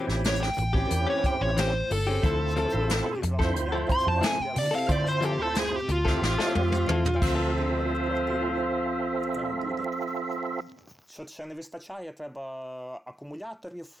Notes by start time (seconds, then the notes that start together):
Already playing: E4 G4 C5
0.07 A1 C4 C#4 E4 G4, muted clean electric guitar stroke, snare
0.24 C#5, snare, closed hi-hat
0.40 G5, muted clean electric guitar stroke, snare
0.57 A1, muted clean electric guitar stroke, closed hi-hat
0.73 C4 C#4 E4 G4, kick
0.91 E2, muted clean electric guitar stroke, closed hi-hat
1.07 E3 C4 C#4 G4 C#5
1.24 G4 C5 G5, muted clean electric guitar stroke, muted fingered electric bass stroke, kick, closed hi-hat
1.41 A1 C#5
1.57 E3 C4 C#4 G4 C5, snare, closed hi-hat
1.74 muted clean electric guitar stroke
1.91 G1 A4, muted clean electric guitar stroke, open hi-hat
2.07 C4 C#4 G4
2.22 D2 F3 C4 E4 F4 A4 C5 E5, kick, closed hi-hat
2.40 muted clean electric guitar stroke
2.56 F3 C4 E4 A4, closed hi-hat
2.72 A1 C4 E4 F4 A4, muted clean electric guitar stroke
2.90 snare, closed hi-hat
3.06 muted clean electric guitar stroke
3.22 F2, muted clean electric guitar stroke, closed hi-hat
3.39 C4 E4 F4 A4 C5, kick, snare
3.56 D2, muted clean electric guitar stroke, closed hi-hat
3.72 F3 C4 E4 A4
3.89 F3 C5 C6, muted clean electric guitar stroke, kick, closed hi-hat
4.07 F2 A5
4.21 F3 C4 E4 A4 G#5, snare, closed hi-hat
4.38 G5, muted clean electric guitar stroke, muted fingered electric bass stroke
4.55 D3 D5, muted clean electric guitar stroke, open hi-hat
4.71 C4 E4 A4
4.75 F5
4.88 D3 F3 C4 E4 F4 C5 D5 E5, kick, closed hi-hat
5.05 C5, muted clean electric guitar stroke
5.21 F3 C4 E4 A4, closed hi-hat
5.25 G4
5.38 D2 C4 E4 F4 A4 C5, muted clean electric guitar stroke
5.55 snare, closed hi-hat
5.59 G#4
5.72 muted clean electric guitar stroke
5.76 G4
5.88 D2 F4, muted clean electric guitar stroke, closed hi-hat
6.05 C4 E4 F4 G4 A4 E5, kick, snare
6.22 A1, muted clean electric guitar stroke, snare
6.39 F3 C4 E4 A4, snare
6.54 F2 F4 C5, muted clean electric guitar stroke, high tom
6.72 high tom
6.88 E2 F3 C4 E4 A4, mid tom
7.05 muted clean electric guitar stroke, mid tom
7.16 F3
7.21 D2 C4 F4 A4 C5 E5, kick, crash
7.35 A4